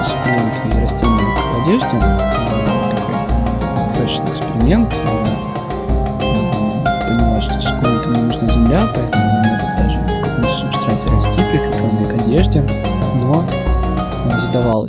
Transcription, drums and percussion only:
0.06 pandeiro, shaker, surdo
0.24 pandeiro, tamborim, shaker
0.38 pandeiro, tamborim, shaker
0.52 pandeiro, shaker
0.71 pandeiro, tamborim, shaker, surdo
0.89 pandeiro, tamborim, shaker
1.02 pandeiro, shaker, surdo
1.18 pandeiro, shaker
1.36 pandeiro, tamborim, shaker, surdo
1.53 pandeiro, shaker
1.67 pandeiro, shaker
1.81 pandeiro, tamborim, shaker
2.00 pandeiro, tamborim, shaker, surdo
2.17 pandeiro, shaker
2.31 pandeiro, tamborim
2.47 pandeiro, tamborim, shaker
2.66 pandeiro, shaker, surdo
2.83 pandeiro, tamborim, shaker
2.97 pandeiro, tamborim, shaker
3.12 pandeiro, shaker
3.29 pandeiro, tamborim, shaker, surdo
3.46 pandeiro, tamborim, shaker
3.61 pandeiro, shaker
3.76 pandeiro, shaker
3.94 pandeiro, tamborim, shaker, surdo
4.11 pandeiro, shaker
4.27 pandeiro
4.42 pandeiro, tamborim, shaker
4.61 pandeiro, tamborim, shaker, surdo
4.78 pandeiro, shaker
4.93 pandeiro, tamborim, shaker
5.07 pandeiro, tamborim, shaker
5.25 pandeiro, shaker, surdo
5.42 pandeiro, shaker
5.55 pandeiro, tamborim
5.70 pandeiro, tamborim, shaker, surdo
5.89 pandeiro, shaker, surdo
6.06 pandeiro, tamborim, shaker
6.20 pandeiro, tamborim, shaker
6.35 pandeiro, shaker, surdo
6.52 pandeiro, tamborim, shaker, surdo
6.70 pandeiro, shaker
6.85 pandeiro, shaker, surdo
7.01 pandeiro, tamborim, shaker, surdo
7.19 pandeiro, tamborim, shaker, surdo
7.36 pandeiro, shaker
7.51 pandeiro, shaker
7.66 pandeiro, tamborim, shaker, surdo
7.83 pandeiro, shaker, surdo
8.00 pandeiro, shaker
8.15 pandeiro, tamborim
8.30 pandeiro, tamborim, shaker, surdo
8.48 pandeiro, shaker, surdo
8.66 pandeiro, tamborim, shaker
8.79 pandeiro, tamborim, shaker
8.95 pandeiro, shaker, surdo
9.14 pandeiro, tamborim, shaker, surdo
9.30 pandeiro, shaker
9.45 pandeiro, shaker
9.59 pandeiro, tamborim, shaker, surdo
9.78 pandeiro, tamborim, shaker, surdo
9.94 pandeiro, shaker
10.10 pandeiro, shaker
10.24 pandeiro, tamborim, shaker, surdo
10.42 pandeiro, shaker, surdo
10.60 pandeiro, shaker
10.74 pandeiro, tamborim, shaker
10.89 pandeiro, tamborim, shaker, surdo
11.07 pandeiro, shaker, surdo
11.24 pandeiro, tamborim, shaker
11.39 pandeiro, tamborim, shaker
11.53 pandeiro, shaker, surdo
11.72 pandeiro, tamborim, shaker, surdo
11.89 pandeiro, shaker
12.04 pandeiro, surdo
12.19 pandeiro, tamborim, shaker, surdo
12.38 pandeiro, tamborim, shaker, surdo
12.54 pandeiro, shaker
12.70 pandeiro, shaker
12.84 pandeiro, tamborim, shaker, surdo
13.02 pandeiro, shaker, surdo
13.19 pandeiro, shaker
13.33 pandeiro, tamborim
13.48 pandeiro, tamborim, shaker, surdo
13.66 pandeiro, shaker, surdo
13.83 pandeiro, tamborim, shaker
13.97 pandeiro, tamborim, shaker
14.11 pandeiro, shaker, surdo
14.30 pandeiro, tamborim, shaker, surdo
14.47 pandeiro, shaker
14.62 pandeiro, shaker, surdo

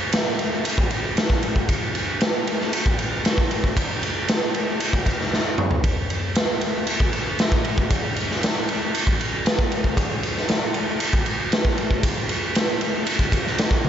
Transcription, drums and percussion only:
0.12 snare, ride
0.39 ride
0.65 ride
0.78 kick
0.91 ride
1.17 snare, ride
1.30 kick
1.43 ride
1.56 kick
1.69 kick, ride
1.95 ride
2.21 snare, ride
2.47 ride
2.61 snare
2.73 ride
2.86 kick
2.99 ride
3.25 snare, ride
3.38 kick
3.51 ride
3.64 kick
3.77 kick, ride
4.03 ride
4.28 snare, ride
4.54 ride
4.80 ride
4.93 kick
5.06 kick, ride
5.21 snare
5.33 snare
5.58 mid tom
5.71 floor tom
5.84 kick, ride
6.10 ride
6.35 snare, ride
6.61 ride
6.87 ride
7.00 kick
7.13 ride
7.39 snare, ride
7.52 kick
7.65 ride
7.78 kick
7.90 kick, ride
8.16 ride
8.31 snare
8.43 snare, ride
8.69 ride
8.95 ride
9.07 kick
9.21 ride
9.46 snare, ride
9.59 kick
9.72 ride
9.84 kick
9.97 kick, ride
10.23 ride
10.37 snare
10.49 snare, ride
10.74 ride
11.00 ride
11.13 kick
11.26 ride
11.52 snare, ride
11.65 kick
11.78 ride
11.91 kick
12.03 kick, ride
12.29 ride
12.55 snare, ride
12.81 ride
13.07 ride
13.19 kick
13.32 kick, ride
13.47 snare
13.58 snare, ride
13.71 kick
13.85 high tom

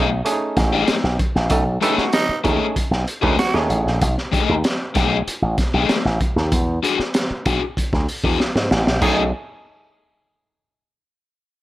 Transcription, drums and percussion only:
0.26 closed hi-hat
0.57 kick, snare, closed hi-hat
0.88 snare, closed hi-hat
1.04 snare
1.19 kick, closed hi-hat
1.36 snare
1.50 kick, closed hi-hat
1.82 closed hi-hat
1.98 snare
2.13 snare, closed hi-hat
2.45 kick, closed hi-hat
2.76 kick, closed hi-hat
2.92 snare
3.08 closed hi-hat
3.23 kick
3.39 snare, closed hi-hat
3.55 snare
3.70 closed hi-hat
3.87 snare
4.01 kick, closed hi-hat
4.18 snare
4.33 kick, closed hi-hat
4.64 snare, closed hi-hat
4.95 kick, snare, closed hi-hat
5.28 closed hi-hat
5.58 kick, snare, closed hi-hat
5.89 snare, closed hi-hat
6.06 snare
6.21 kick, closed hi-hat
6.37 snare
6.52 kick, closed hi-hat
6.84 closed hi-hat
6.99 snare
7.14 snare, closed hi-hat
7.46 kick, closed hi-hat
7.77 kick, closed hi-hat
7.93 kick, snare
8.08 open hi-hat
8.24 kick
8.40 snare
8.56 snare
8.71 snare
8.87 snare
9.02 kick, crash

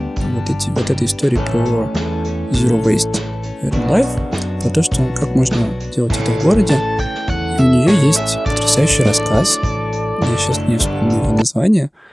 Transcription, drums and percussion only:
0.16 kick, closed hi-hat
0.46 closed hi-hat
0.76 snare, closed hi-hat
1.06 closed hi-hat
1.21 snare
1.36 kick, closed hi-hat
1.66 closed hi-hat
1.95 snare, closed hi-hat
2.25 closed hi-hat
2.54 kick, closed hi-hat
2.83 closed hi-hat
3.14 snare, closed hi-hat
3.43 closed hi-hat
3.73 kick, closed hi-hat
4.02 closed hi-hat
4.18 kick
4.32 snare, closed hi-hat
4.62 closed hi-hat
4.92 kick, closed hi-hat
5.21 closed hi-hat
5.51 snare, closed hi-hat
5.80 closed hi-hat
6.10 kick, crash
6.40 closed hi-hat
6.54 kick
6.69 snare, closed hi-hat
6.99 kick, closed hi-hat
7.15 snare
7.28 kick, closed hi-hat
7.58 closed hi-hat
7.88 snare, closed hi-hat
8.17 closed hi-hat
8.46 kick, closed hi-hat
8.76 closed hi-hat
8.90 kick
9.05 snare, closed hi-hat
9.34 kick, closed hi-hat
9.49 snare
9.63 kick, closed hi-hat
9.93 closed hi-hat
10.21 snare, closed hi-hat
10.52 closed hi-hat
10.81 kick, closed hi-hat
11.10 closed hi-hat
11.24 kick
11.39 closed hi-hat

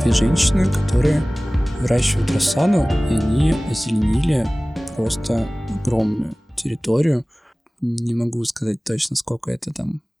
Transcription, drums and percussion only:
0.11 kick, closed hi-hat
0.42 kick, closed hi-hat
0.64 closed hi-hat
0.73 closed hi-hat
0.93 kick
1.05 snare, closed hi-hat
1.36 closed hi-hat
1.54 kick
1.66 closed hi-hat
1.98 closed hi-hat
2.17 snare
2.29 snare, closed hi-hat
2.59 closed hi-hat
2.90 kick, closed hi-hat
3.20 closed hi-hat
3.40 kick
3.52 snare, closed hi-hat
3.84 closed hi-hat
4.02 kick
4.13 kick, closed hi-hat
4.45 kick, closed hi-hat
4.76 snare, closed hi-hat
5.06 kick, closed hi-hat
5.37 kick, closed hi-hat
5.68 closed hi-hat
5.88 kick
6.00 snare, closed hi-hat
6.31 closed hi-hat
6.49 kick
6.61 closed hi-hat
6.81 kick
6.92 kick, closed hi-hat
7.12 kick
7.23 closed hi-hat
7.43 snare
7.54 snare, closed hi-hat
7.74 snare

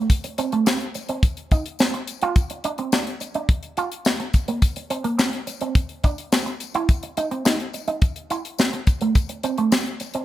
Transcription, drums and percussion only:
0.10 kick, closed hi-hat, tambourine
0.24 closed hi-hat
0.38 closed hi-hat, tambourine
0.52 closed hi-hat
0.66 snare, tambourine
0.80 closed hi-hat
0.94 closed hi-hat, tambourine
1.09 closed hi-hat
1.23 kick, closed hi-hat, tambourine
1.37 closed hi-hat
1.51 kick, closed hi-hat, tambourine
1.66 closed hi-hat
1.79 snare, tambourine
1.94 closed hi-hat
2.07 closed hi-hat, tambourine
2.21 closed hi-hat
2.36 kick, closed hi-hat, tambourine
2.50 closed hi-hat
2.64 closed hi-hat
2.78 closed hi-hat
2.92 snare, tambourine
3.07 closed hi-hat
3.20 closed hi-hat, tambourine
3.34 closed hi-hat
3.49 kick, closed hi-hat
3.63 closed hi-hat
3.77 closed hi-hat, tambourine
3.92 closed hi-hat
4.05 snare, tambourine
4.20 closed hi-hat
4.33 kick, closed hi-hat, tambourine
4.48 closed hi-hat
4.62 kick, closed hi-hat, tambourine
4.76 closed hi-hat
4.90 closed hi-hat
5.04 closed hi-hat
5.19 snare, tambourine
5.33 closed hi-hat
5.47 closed hi-hat, tambourine
5.61 closed hi-hat
5.75 kick, closed hi-hat, tambourine
5.89 closed hi-hat
6.04 kick, closed hi-hat, tambourine
6.18 closed hi-hat
6.32 snare, tambourine
6.46 closed hi-hat
6.60 closed hi-hat, tambourine
6.74 closed hi-hat
6.89 kick, closed hi-hat, tambourine
7.03 closed hi-hat
7.17 closed hi-hat, tambourine
7.31 closed hi-hat
7.45 snare, tambourine
7.60 closed hi-hat
7.73 closed hi-hat, tambourine
7.88 closed hi-hat
8.02 kick, closed hi-hat, tambourine
8.16 closed hi-hat
8.30 closed hi-hat, tambourine
8.45 closed hi-hat
8.58 snare, tambourine
8.73 closed hi-hat
8.87 kick, closed hi-hat, tambourine
9.01 closed hi-hat
9.15 kick, closed hi-hat, tambourine
9.29 closed hi-hat
9.43 closed hi-hat, tambourine
9.58 closed hi-hat
9.72 snare, tambourine
9.86 closed hi-hat
10.00 closed hi-hat, tambourine
10.14 closed hi-hat

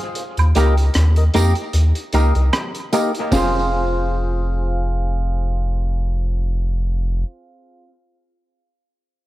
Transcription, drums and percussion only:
0.15 closed hi-hat
0.37 closed hi-hat, high woodblock
0.55 closed hi-hat, tambourine
0.77 closed hi-hat
0.94 cross-stick, closed hi-hat
1.16 closed hi-hat
1.34 closed hi-hat, tambourine
1.55 closed hi-hat
1.73 closed hi-hat
1.95 closed hi-hat
2.13 closed hi-hat, tambourine
2.35 closed hi-hat
2.53 cross-stick, closed hi-hat, high woodblock
2.75 closed hi-hat
2.93 closed hi-hat, tambourine
3.15 closed hi-hat
3.32 kick, snare, open hi-hat, tambourine

